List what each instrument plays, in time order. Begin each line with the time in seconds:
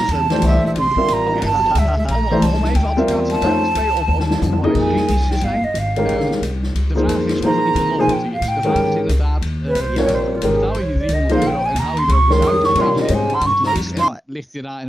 Already playing: flute A#5
0.08 upright bass E2, flute A5, ride
0.30 grand piano E3 A3 D4 G4 C5, snare, ride
0.42 upright bass C2, hi-hat pedal, ride
0.46 flute E5
0.67 flute E5
0.76 upright bass A#1, flute C6, ride
0.96 grand piano G3 C4 F4 A#4 E5, muted upright bass stroke, kick
1.08 upright bass A1, hi-hat pedal, ride
1.13 flute A#5
1.42 upright bass G1, flute A5, ride
1.75 upright bass D2, flute E5, hi-hat pedal, ride
1.99 flute E5
2.08 upright bass A#1, flute A#5, ride
2.30 grand piano E3 A3 D4 G4 C5
2.41 upright bass C2, flute A5, hi-hat pedal, ride
2.53 snare
2.64 snare
2.75 upright bass D2, flute G5, ride
2.97 grand piano G3 C4 F4 A#4 E5
3.08 upright bass E2, hi-hat pedal, ride
3.30 flute A5, ride
3.42 upright bass F2, grand piano A3 C#4 D#4 F4 C5, ride
3.75 upright bass C#2, hi-hat pedal, ride
3.97 ride
4.08 upright bass D#2
4.20 snare
4.31 snare
4.42 upright bass F2, floor tom, hi-hat pedal
4.52 floor tom
4.63 grand piano F3 A#3 D#4 G#4 D#5, floor tom
4.75 upright bass A#1, kick, crash
4.79 flute G#5
4.96 muted upright bass stroke, snare
5.08 upright bass C2, hi-hat pedal, ride
5.20 snare
5.31 flute G5, snare
5.41 upright bass G1, flute F5, ride
5.63 flute D#5, muted upright bass stroke
5.74 upright bass G#1, hi-hat pedal, ride
5.79 flute F5
5.96 grand piano D#3 G#3 C#4 G4 A#4, ride
6.07 upright bass A#1, ride
6.20 snare
6.31 snare
6.42 upright bass C2, hi-hat pedal, ride
6.63 snare
6.75 upright bass C#2, ride
6.95 grand piano F3 A#3 D#4 G#4 C5
7.07 upright bass F2, hi-hat pedal, ride
7.29 snare, ride
7.41 upright bass A#2, grand piano F3 A#3 D#4, ride
7.45 grand piano G#4 C5, flute A#5
7.75 upright bass C3, hi-hat pedal, ride
7.98 grand piano F3 A#3 D#4 G#4 C5, flute G#5
8.08 upright bass A#2, ride
8.13 flute G5
8.32 flute F5
8.41 upright bass A2, hi-hat pedal, ride
8.48 flute G5
8.63 grand piano D#3 G#3 C#4 G4 A#4, ride
8.75 upright bass G#2, ride
9.09 upright bass C#2, hi-hat pedal, ride
9.41 upright bass D#2, ride
9.67 flute B4
9.75 upright bass C2, hi-hat pedal, ride
9.80 flute C5
9.96 grand piano C3 G3 F4 A#4 C#5, flute C#5, snare, ride
10.08 upright bass A#1, ride
10.14 flute C5
10.35 flute F4
10.42 upright bass G#1, grand piano D#3 G#3 C#4 G4 A#4, hi-hat pedal, ride
10.48 flute G#4
10.67 flute C5
10.75 upright bass C2, ride
10.82 flute C#5
10.96 kick
11.00 flute D5
11.09 upright bass C#2, hi-hat pedal, ride
11.13 flute D#5
11.29 grand piano F3 A#3 D#4 G#4 C5, ride
11.34 flute F5
11.41 upright bass A#1, ride
11.47 flute G5
11.66 flute G#5
11.75 upright bass D#2, hi-hat pedal, ride
11.79 flute A#5
11.97 flute C6, ride
12.08 upright bass C#2, flute C#6, ride
12.30 grand piano D#3 G#3 C#4 G4 A#4, flute C6, snare
12.41 upright bass F2, hi-hat pedal, ride
12.47 flute D#6
12.63 flute C#6, snare
12.75 upright bass A#2, grand piano C3 G3 F4 A#4 C#5, ride
12.80 flute C6
12.96 snare
13.01 flute D#5
13.08 upright bass G#2, grand piano G#3 C#4 G4 C5 D#5, hi-hat pedal, ride
13.14 flute G#5
13.30 ride
13.34 flute C6
13.41 upright bass G2, ride
13.46 flute C#6
13.63 flute A#5, snare
13.75 upright bass F2, hi-hat pedal, ride
13.97 flute C6, snare, ride